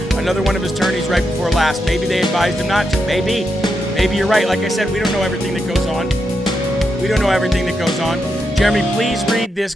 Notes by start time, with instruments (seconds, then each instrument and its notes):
Already playing: fm electric piano G#3 C#4 F#4 A#4, string machine G#3, vibraphone A#4
0.10 fretless electric bass G#1, string machine B2 D#3 D#4 G#4, fm electric piano G#3 B3 D#4 B4, vibraphone G#4, kick, closed hi-hat
0.29 closed hi-hat
0.45 fm electric piano G#3 B3 D#4 B4, kick, closed hi-hat
0.64 fretless electric bass G#1, closed hi-hat
0.81 fretless electric bass B1, fm electric piano G#3 B3 D#4 B4, vibraphone B4, snare
0.99 closed hi-hat
1.17 fretless electric bass G#1, fm electric piano G#3 B3 D#4 G#4, kick, closed hi-hat
1.35 closed hi-hat
1.52 fm electric piano G#3 B3 D#4 B4, vibraphone B4, muted fretless electric bass stroke, kick, closed hi-hat
1.70 fretless electric bass G#2, closed hi-hat
1.87 fm electric piano G#3 B3 D#4 B4, kick, closed hi-hat
2.05 fretless electric bass D#2, closed hi-hat
2.22 fm electric piano G#3 B3 D#4 B4, vibraphone D#5, snare
2.40 fretless electric bass G#1, closed hi-hat
2.57 fretless electric bass G#1, fm electric piano G#3 B3 D#4 B4, closed hi-hat
2.75 fretless electric bass G1, closed hi-hat
2.92 fretless electric bass F#1, string machine F#3 A#3 F#4, fm electric piano G#3 C#4 F#4 A#4, vibraphone C#5, kick, closed hi-hat
3.11 closed hi-hat
3.27 fm electric piano G#3 C#4 F#4 A#4, closed hi-hat
3.46 fretless electric bass G#1, closed hi-hat
3.62 fretless electric bass A#1, fm electric piano G#3 C#4 F#4 G#4, snare
3.81 closed hi-hat
3.98 fretless electric bass F#1, fm electric piano G#3 C#4 F#4 A#4, kick, closed hi-hat
4.17 closed hi-hat
4.33 fm electric piano G#3 C#4 F#4 A#4, vibraphone A#4, muted fretless electric bass stroke, closed hi-hat
4.52 fretless electric bass F#2, closed hi-hat
4.69 fm electric piano G#3 C#4 F#4 A#4, vibraphone G#4, closed hi-hat
4.87 fretless electric bass F#1, closed hi-hat
5.04 fretless electric bass F#1, fm electric piano G#3 C#4 F#4 A#4, vibraphone A#4, snare
5.23 closed hi-hat
5.39 fretless electric bass C2, fm electric piano G#3 C#4 F#4 G#4, closed hi-hat
5.58 closed hi-hat
5.74 fretless electric bass B1, string machine B2 C#4 F#4, fm electric piano B3 C#4 F#4 C#5, vibraphone B4, kick, closed hi-hat
5.94 closed hi-hat
6.11 fm electric piano B3 C#4 F#4 C#5, kick, closed hi-hat
6.28 fretless electric bass B1, closed hi-hat
6.46 fretless electric bass C#2, fm electric piano B3 C#4 F#4 C#5, vibraphone C#5, snare, tambourine
6.64 closed hi-hat
6.81 fretless electric bass B1, fm electric piano B3 C#4 F#4 G#4, kick, closed hi-hat
6.99 closed hi-hat
7.16 fm electric piano B3 C#4 F#4 C#5, vibraphone D#5, muted fretless electric bass stroke, kick, closed hi-hat
7.33 fretless electric bass B2, closed hi-hat
7.51 fm electric piano B3 C#4 F#4 G#4, kick, closed hi-hat
7.69 fretless electric bass F#2, closed hi-hat
7.87 fm electric piano B3 C#4 F#4 D#5, vibraphone C#5, snare, tambourine
8.05 fretless electric bass B1, closed hi-hat
8.22 fretless electric bass D#2, fm electric piano B3 C#4 F#4 C#5, vibraphone D#5, open hi-hat
8.40 fretless electric bass D2, closed hi-hat
8.56 fretless electric bass C#2, overdriven electric guitar C#3 G#3, string machine C#3 F3 G#3 D#4 F4, fm electric piano G#3 C#4 D#4 F4 C#5, analog polysynth D#4 F4 G#4, vibraphone F5, kick, crash
8.61 overdriven electric guitar C#4
8.93 fm electric piano G#3 C#4 D#4 F4 G#4, closed hi-hat
9.11 fretless electric bass C#2
9.28 fm electric piano G#3 C#4 D#4 F4 B4, snare, closed hi-hat, tambourine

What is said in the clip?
Another one of his attorneys right before last. Maybe they advised him not to. Maybe. Maybe you're right. Like I said, we don't know everything that goes on. We don't know everything that goes on. Jeremy, please read this.